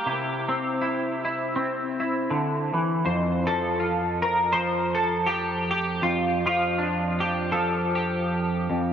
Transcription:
Already playing: G4
0.06 C3 E4
0.49 C4
0.81 E4
1.25 E4
1.56 C4
2.00 E4
2.30 D3
2.74 E3
3.05 F2 C5
3.47 F3 A4
3.80 F4
4.22 A#4
4.53 F3 C5
4.95 A4
5.26 G4
5.71 G4
6.02 F2 F4
6.46 F3 F4
6.78 D4
7.20 G4
7.52 F3 A4
7.95 G4
8.70 F2

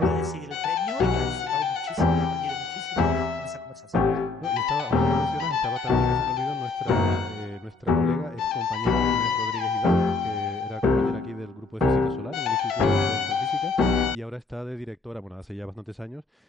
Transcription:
0.00 E2 E3 G3 B3 F#4
0.52 F#5
0.64 A5
0.77 G5
0.88 E5
1.00 B1 B2 E3 G3 B3 F#4 F#5
1.49 A5
1.62 G5
1.76 F#5
1.87 E5
1.98 E2 E3 G3 C4 G4 G5
2.49 F#5
2.96 E2 E3 G3 C4 G4 E5
3.94 A1 A2 E3 A3 C4 G4
4.44 G5
4.57 B5
4.68 A5
4.80 F#5
4.91 E1 E2 E3 A3 C4 G4 G5
5.40 B5
5.53 A5
5.64 G5
5.76 F#5
5.88 B1 B2 D#3 F#3 B3 F#4 A5
6.36 G5
6.88 F#1 F#2 D#3 F#3 B3 F#4 F#5
7.87 E2 E3 G3 B3 F#4
8.39 A5
8.51 G5
8.61 A5
8.73 B5
8.86 B1 B2 E3 G3 B3 F#4 B5
9.61 G5
9.84 F2 F3 A3 C4 G4
10.83 C2 C3 F3 A3 C4 G4
11.81 C2 C3 E3 G3 C4 G4
12.34 F#5
12.46 A5
12.59 G5
12.70 E5
12.79 G1 G2 E3 G3 C4 G4 F#5
13.31 G5
13.79 B1 B2 E3 G3 B3 G4 F#5

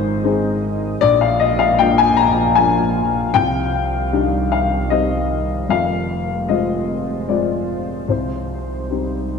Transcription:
Already playing: G#1 G#2 G#3 C4 D#4 G#4 A#4 C5 D#5
0.24 C4 D#4 G#4
1.01 A#1 F3 F4 D5 F5
1.21 F5
1.40 D#5
1.59 F5
1.79 A#3 D4 F4 G5
1.98 G#5
2.17 A#5
2.55 A#3 D4 F4 G#5
3.34 C2 D#3 G3 G5
4.13 G3 D4 D#4
4.52 F5
4.90 G3 C4 D#4 D#5
5.68 F1 F2 G#3 F4 C5 F5
6.49 G#3 C4 F4 D#5
7.28 G#3 C4 F4 D5
8.08 C2 G3 D#4 C5
8.90 G3 C4 D#4

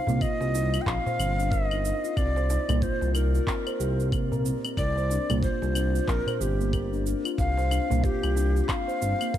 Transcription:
Already playing: F5
0.07 C2 A#3, darbuka ka, darbuka dum, cabasa
0.21 F4 D#5, kick, cabasa, claves
0.41 C2 F4, darbuka tek, cabasa
0.55 D#4, darbuka ka, cabasa
0.74 F4, cabasa, claves
0.82 G5
0.86 A#1 C4 F5, kick, clap, darbuka tek, cabasa
1.06 C5, darbuka dum, cabasa
1.19 G1 C4, cabasa, claves
1.39 D4, cabasa
1.51 A#4 D#5, kick, cabasa
1.71 D#4, cabasa, claves
1.85 D#4, cabasa
2.04 F4, cabasa
2.17 C2 C4 D5, kick, cabasa, claves
2.36 C5, darbuka tek, cabasa
2.50 D#4, darbuka tek, cabasa
2.69 C2 A#3, darbuka ka, darbuka dum, cabasa, claves
2.82 F4 C5, kick, cabasa
3.01 C2 F4, darbuka tek, cabasa
3.14 D#4 A#4, darbuka ka, cabasa, claves
3.35 F4, cabasa
3.47 C4, kick, clap, cabasa
3.67 C5, cabasa, claves
3.80 C2 G4, cabasa
3.99 C4, cabasa
4.12 A#3, kick, cabasa, claves
4.32 A#4, darbuka dum, cabasa
4.45 C4, cabasa
4.65 C4, cabasa, claves
4.77 C2 C4 D5, kick, cabasa, claves
4.96 C5, darbuka ka, darbuka tek, cabasa
5.10 D4, darbuka tek, cabasa
5.30 C2 A#3, darbuka ka, darbuka dum, cabasa, claves
5.43 F4 C5, kick, cabasa
5.62 C2 F4, darbuka tek, cabasa
5.75 D4, darbuka ka, cabasa, claves
5.95 F4, cabasa
6.08 A#1 C4 A#4, kick, clap, darbuka tek, cabasa
6.27 C5, darbuka dum, cabasa, claves
6.41 G1 C4 G4, cabasa
6.60 A#3, cabasa
6.73 A#4, kick, cabasa, claves
6.93 D4, cabasa
7.06 D4, cabasa
7.25 F4, cabasa, claves
7.38 C2 C4 F5, kick, cabasa
7.57 C5, darbuka tek, cabasa
7.71 D4, darbuka tek, cabasa, claves
7.90 C2 A#3, darbuka ka, darbuka dum, cabasa
8.04 F4 G4, kick, cabasa
8.23 C2 F4, darbuka tek, cabasa, claves
8.36 D4, darbuka ka, cabasa
8.55 F4, cabasa
8.64 G4
8.69 F5, kick, clap, cabasa, claves
8.88 C5, cabasa
9.01 G1 C4, cabasa
9.21 A#3, cabasa, claves
9.34 A#4, kick, cabasa

